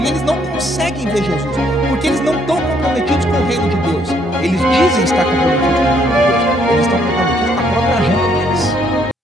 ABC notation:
X:1
M:3/4
L:1/16
Q:1/4=119
K:Db
V:1 name="Violin section"
a2 a2 a2 a2 a2 a2 | a2 a2 a2 a2 a2 a2 | a2 a2 a2 a2 a2 a2 | a4 a4 a4 |
a4 a4 g4 | a4 b4 a4 |]
V:2 name="Violin section"
e2 e2 e2 e2 e2 e2 | f2 f2 f2 f2 g2 g2 | f2 f2 f2 f2 f2 f2 | g4 g4 f4 |
f4 f4 g4 | f4 e4 e4 |]
V:3 name="Cello section"
G6 z2 A3 c | B3 A G3 F E3 G | A6 z6 | c3 B A3 G F3 A |
=d3 c B3 A G3 c | B3 A G3 F E4 |]
V:4 name="Viola section"
C2 C2 C2 C2 C2 C2 | D2 D2 D2 D2 C2 C2 | D2 D2 D2 D2 D2 D2 | C4 C4 D2 C2 |
B,4 B,4 B,4 | D2 C2 B,4 C4 |]
V:5 name="Double bass section" clef=bass
D,,4 D,,4 D,,4 | D,,4 D,,4 E,,4 | F,,4 F,,4 F,,4 | E,,8 D,,4 |
F,,8 E,,4 | F,,,4 G,,,4 A,,,4 |]